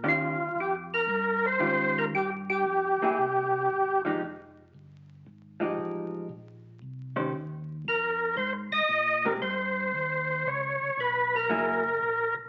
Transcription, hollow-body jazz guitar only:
X:1
M:4/4
L:1/8
Q:"Swing" 1/4=115
K:Ebmix
V:1 name="Hollow-body jazz guitar"
[E,DFG] z4 z [E,DFG]2 | z3 [B,_FA] z3 [=F,A,EG] | z4 z [F,A,EG]3 | z3 [E,DGc] z4 |
z3 [A,CGB] z4 | z4 [_G,B,_FA] z3 |]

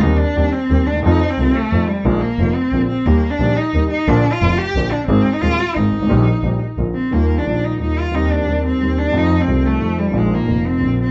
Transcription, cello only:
X:1
M:3/4
L:1/16
Q:1/4=178
K:Eb
V:1 name="Cello"
E2 D4 C4 D2 | E3 C3 =A,4 G,2 | A,2 B,4 C4 C2 | B,3 D3 E4 E2 |
D3 F3 G4 D2 | C3 E F4 E4- | E8 z2 C2 | B,3 D3 E2 E2 F2 |
E2 D4 C4 D2 | E3 C3 =A,4 G,2 | A,2 B,4 C4 C2 |]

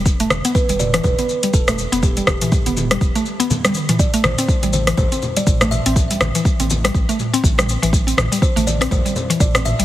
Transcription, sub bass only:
X:1
M:4/4
L:1/16
Q:"Swing 16ths" 1/4=122
K:Am
V:1 name="Sub bass" clef=bass
E,,,2 E,,, z2 E,,,3 E,,, z3 E,,,3 E,,,- | E,,,2 E,,, z2 E,,,3 E,,, z6 z | z2 A,,, z2 A,,,3 A,,, z3 A,,,3 A,,,- | A,,,2 A,,, z2 A,,,3 A,,, z3 A,,,3 A,,,- |
A,,,2 A,,, z2 A,,,3 A,,, z3 A,,,3 A,,, |]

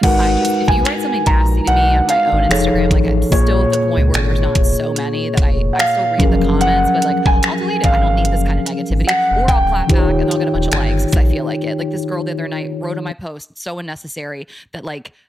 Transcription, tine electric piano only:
X:1
M:4/4
L:1/8
Q:"Swing 16ths" 1/4=73
K:G#dor
V:1 name="Tine electric piano"
[G,DFAB]6 [=F,_EG=Ac]2 | [A,,A,EGc]6- [A,,A,EGc] [E,F,CGA]- | [E,F,CGA]6- [E,F,CGA] z | [D,DE=G^Bc]8 |]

